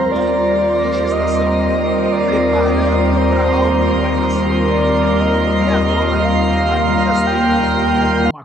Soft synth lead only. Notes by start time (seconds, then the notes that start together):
Already playing: C5
0.11 D5
1.12 D#5
2.12 D5
3.17 C5
4.69 D5
5.20 D#5
6.25 F5
7.27 G5
8.25 F5